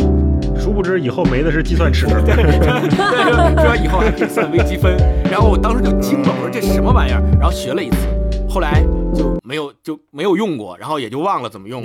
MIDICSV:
0, 0, Header, 1, 4, 480
1, 0, Start_track
1, 0, Tempo, 833333
1, 1196, Time_signature, 4, 2, 24, 8
1, 5410, End_track
2, 0, Start_track
2, 0, Title_t, "Upright piano"
2, 0, Program_c, 0, 0
2, 0, Control_c, 0, 64, 127
2, 0, Note_on_c, 0, 48, 81
2, 0, Note_on_c, 0, 55, 78
2, 0, Note_on_c, 0, 62, 78
2, 0, Note_on_c, 0, 64, 64
2, 0, Note_on_c, 0, 66, 82
2, 0, Note_on_c, 0, 71, 78
2, 4, Note_off_c, 0, 64, 0
2, 4, Note_on_c, 0, 64, 75
2, 16, Note_off_c, 0, 66, 0
2, 16, Note_on_c, 0, 66, 93
2, 706, Note_off_c, 0, 48, 0
2, 710, Note_off_c, 0, 55, 0
2, 715, Note_off_c, 0, 62, 0
2, 720, Note_off_c, 0, 64, 0
2, 726, Note_off_c, 0, 66, 0
2, 1176, Note_on_c, 0, 50, 76
2, 1186, Note_on_c, 0, 57, 75
2, 1194, Note_on_c, 0, 63, 73
2, 1205, Control_c, 0, 64, 0
2, 1206, Note_off_c, 0, 71, 0
2, 1206, Note_on_c, 0, 66, 74
2, 1216, Note_on_c, 0, 72, 85
2, 1300, Control_c, 0, 64, 127
2, 1378, Note_off_c, 0, 50, 0
2, 1383, Note_off_c, 0, 57, 0
2, 1387, Note_off_c, 0, 63, 0
2, 1393, Note_off_c, 0, 66, 0
2, 1398, Note_off_c, 0, 72, 0
2, 1414, Note_on_c, 0, 50, 79
2, 1426, Note_on_c, 0, 57, 69
2, 1434, Note_on_c, 0, 63, 67
2, 1447, Note_on_c, 0, 66, 69
2, 1457, Note_on_c, 0, 72, 81
2, 1809, Note_off_c, 0, 50, 0
2, 1815, Note_off_c, 0, 57, 0
2, 1819, Note_off_c, 0, 63, 0
2, 1825, Note_off_c, 0, 66, 0
2, 1830, Note_off_c, 0, 72, 0
2, 1898, Note_on_c, 0, 50, 83
2, 1908, Note_on_c, 0, 57, 78
2, 1917, Note_on_c, 0, 63, 75
2, 1928, Note_on_c, 0, 65, 63
2, 1938, Note_on_c, 0, 75, 90
2, 1964, Note_on_c, 0, 66, 77
2, 1967, Note_off_c, 0, 65, 0
2, 2627, Note_off_c, 0, 50, 0
2, 2632, Note_off_c, 0, 57, 0
2, 2636, Note_off_c, 0, 63, 0
2, 2638, Note_on_c, 0, 74, 65
2, 2641, Note_on_c, 0, 69, 58
2, 2647, Note_off_c, 0, 75, 0
2, 2660, Note_off_c, 0, 66, 0
2, 2774, Note_off_c, 0, 74, 0
2, 2776, Note_off_c, 0, 69, 0
2, 2783, Note_on_c, 0, 75, 70
2, 2786, Note_on_c, 0, 69, 62
2, 2873, Note_off_c, 0, 75, 0
2, 2874, Note_off_c, 0, 69, 0
2, 2880, Note_on_c, 0, 78, 66
2, 2883, Note_on_c, 0, 72, 62
2, 3015, Note_off_c, 0, 78, 0
2, 3017, Note_off_c, 0, 72, 0
2, 3022, Note_on_c, 0, 74, 60
2, 3026, Note_on_c, 0, 69, 50
2, 3095, Note_on_c, 0, 55, 74
2, 3106, Note_on_c, 0, 62, 71
2, 3116, Note_on_c, 0, 66, 76
2, 3119, Note_off_c, 0, 69, 0
2, 3124, Control_c, 0, 64, 0
2, 3128, Note_on_c, 0, 69, 78
2, 3137, Note_on_c, 0, 71, 91
2, 3234, Control_c, 0, 64, 127
2, 3249, Note_off_c, 0, 74, 0
2, 3298, Note_off_c, 0, 55, 0
2, 3303, Note_off_c, 0, 62, 0
2, 3308, Note_off_c, 0, 66, 0
2, 3314, Note_off_c, 0, 69, 0
2, 3319, Note_off_c, 0, 71, 0
2, 3336, Note_on_c, 0, 55, 70
2, 3346, Note_on_c, 0, 62, 70
2, 3358, Note_on_c, 0, 66, 74
2, 3368, Note_on_c, 0, 69, 64
2, 3378, Note_on_c, 0, 74, 81
2, 3730, Note_off_c, 0, 55, 0
2, 3735, Note_off_c, 0, 62, 0
2, 3741, Note_off_c, 0, 66, 0
2, 3746, Note_off_c, 0, 69, 0
2, 3751, Note_off_c, 0, 74, 0
2, 3815, Note_on_c, 0, 55, 87
2, 3828, Note_on_c, 0, 62, 76
2, 3837, Note_on_c, 0, 66, 79
2, 3847, Note_on_c, 0, 69, 68
2, 3857, Note_on_c, 0, 74, 93
2, 4546, Note_off_c, 0, 55, 0
2, 4552, Note_off_c, 0, 62, 0
2, 4556, Note_off_c, 0, 66, 0
2, 4562, Note_off_c, 0, 69, 0
2, 4566, Note_off_c, 0, 74, 0
2, 5017, Note_on_c, 0, 53, 75
2, 5027, Note_on_c, 0, 60, 69
2, 5037, Note_on_c, 0, 63, 63
2, 5043, Control_c, 0, 64, 0
2, 5047, Note_on_c, 0, 69, 74
2, 5058, Note_on_c, 0, 71, 76
2, 5135, Control_c, 0, 64, 127
2, 5219, Note_off_c, 0, 53, 0
2, 5224, Note_off_c, 0, 60, 0
2, 5229, Note_off_c, 0, 63, 0
2, 5234, Note_off_c, 0, 69, 0
2, 5239, Note_off_c, 0, 71, 0
2, 5255, Note_on_c, 0, 53, 71
2, 5265, Note_on_c, 0, 60, 67
2, 5275, Note_on_c, 0, 63, 60
2, 5286, Note_on_c, 0, 69, 75
2, 5295, Note_on_c, 0, 72, 78
2, 5410, Note_off_c, 0, 53, 0
2, 5410, Note_off_c, 0, 60, 0
2, 5410, Note_off_c, 0, 63, 0
2, 5410, Note_off_c, 0, 69, 0
2, 5410, Note_off_c, 0, 72, 0
2, 5410, End_track
3, 0, Start_track
3, 0, Title_t, "Sub bass"
3, 0, Program_c, 1, 38
3, 1, Note_on_c, 1, 38, 92
3, 209, Note_off_c, 1, 38, 0
3, 242, Note_on_c, 1, 31, 92
3, 449, Note_off_c, 1, 31, 0
3, 716, Note_on_c, 1, 28, 97
3, 961, Note_on_c, 1, 39, 84
3, 969, Note_off_c, 1, 28, 0
3, 1169, Note_off_c, 1, 39, 0
3, 1198, Note_on_c, 1, 38, 118
3, 1533, Note_off_c, 1, 38, 0
3, 1919, Note_on_c, 1, 38, 88
3, 2127, Note_off_c, 1, 38, 0
3, 2160, Note_on_c, 1, 33, 95
3, 2368, Note_off_c, 1, 33, 0
3, 2876, Note_on_c, 1, 33, 90
3, 3002, Note_off_c, 1, 33, 0
3, 3117, Note_on_c, 1, 31, 117
3, 3452, Note_off_c, 1, 31, 0
3, 3837, Note_on_c, 1, 33, 97
3, 4047, Note_off_c, 1, 33, 0
3, 4079, Note_on_c, 1, 38, 92
3, 4288, Note_off_c, 1, 38, 0
3, 4556, Note_on_c, 1, 33, 88
3, 4794, Note_on_c, 1, 30, 88
3, 4803, Note_off_c, 1, 33, 0
3, 5005, Note_off_c, 1, 30, 0
3, 5036, Note_on_c, 1, 29, 107
3, 5372, Note_off_c, 1, 29, 0
3, 5410, End_track
4, 0, Start_track
4, 0, Title_t, "Drums"
4, 0, Note_on_c, 9, 42, 66
4, 57, Note_off_c, 9, 42, 0
4, 243, Note_on_c, 9, 42, 66
4, 301, Note_off_c, 9, 42, 0
4, 486, Note_on_c, 9, 42, 60
4, 543, Note_off_c, 9, 42, 0
4, 719, Note_on_c, 9, 38, 89
4, 722, Note_on_c, 9, 42, 71
4, 777, Note_off_c, 9, 38, 0
4, 780, Note_off_c, 9, 42, 0
4, 952, Note_on_c, 9, 42, 67
4, 1009, Note_off_c, 9, 42, 0
4, 1200, Note_on_c, 9, 42, 77
4, 1258, Note_off_c, 9, 42, 0
4, 1451, Note_on_c, 9, 42, 55
4, 1508, Note_off_c, 9, 42, 0
4, 1673, Note_on_c, 9, 42, 66
4, 1685, Note_on_c, 9, 38, 107
4, 1730, Note_off_c, 9, 42, 0
4, 1743, Note_off_c, 9, 38, 0
4, 1917, Note_on_c, 9, 42, 71
4, 1975, Note_off_c, 9, 42, 0
4, 2160, Note_on_c, 9, 42, 76
4, 2218, Note_off_c, 9, 42, 0
4, 2404, Note_on_c, 9, 42, 59
4, 2461, Note_off_c, 9, 42, 0
4, 2634, Note_on_c, 9, 36, 43
4, 2644, Note_on_c, 9, 42, 80
4, 2691, Note_off_c, 9, 36, 0
4, 2701, Note_off_c, 9, 42, 0
4, 2777, Note_on_c, 9, 36, 63
4, 2835, Note_off_c, 9, 36, 0
4, 2872, Note_on_c, 9, 42, 70
4, 2873, Note_on_c, 9, 36, 76
4, 2929, Note_off_c, 9, 42, 0
4, 2931, Note_off_c, 9, 36, 0
4, 3024, Note_on_c, 9, 38, 84
4, 3082, Note_off_c, 9, 38, 0
4, 3113, Note_on_c, 9, 36, 89
4, 3117, Note_on_c, 9, 42, 73
4, 3171, Note_off_c, 9, 36, 0
4, 3174, Note_off_c, 9, 42, 0
4, 3371, Note_on_c, 9, 42, 50
4, 3428, Note_off_c, 9, 42, 0
4, 3594, Note_on_c, 9, 42, 69
4, 3606, Note_on_c, 9, 38, 117
4, 3652, Note_off_c, 9, 42, 0
4, 3664, Note_off_c, 9, 38, 0
4, 3837, Note_on_c, 9, 42, 62
4, 3894, Note_off_c, 9, 42, 0
4, 3976, Note_on_c, 9, 36, 85
4, 4034, Note_off_c, 9, 36, 0
4, 4080, Note_on_c, 9, 42, 75
4, 4137, Note_off_c, 9, 42, 0
4, 4220, Note_on_c, 9, 36, 112
4, 4278, Note_off_c, 9, 36, 0
4, 4325, Note_on_c, 9, 42, 53
4, 4382, Note_off_c, 9, 42, 0
4, 4561, Note_on_c, 9, 38, 89
4, 4565, Note_on_c, 9, 42, 71
4, 4619, Note_off_c, 9, 38, 0
4, 4622, Note_off_c, 9, 42, 0
4, 4793, Note_on_c, 9, 42, 69
4, 4851, Note_off_c, 9, 42, 0
4, 5034, Note_on_c, 9, 36, 92
4, 5039, Note_on_c, 9, 42, 81
4, 5092, Note_off_c, 9, 36, 0
4, 5096, Note_off_c, 9, 42, 0
4, 5291, Note_on_c, 9, 42, 54
4, 5348, Note_off_c, 9, 42, 0
4, 5410, End_track
0, 0, End_of_file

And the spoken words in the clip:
哦殊不知以后没的是计算尺。对，说说以后还可以算微积分，然后我当时就惊了，我说嗯这什么玩意儿？然后学了一次，后来就没有就没有用过，然后也就忘了怎么用了。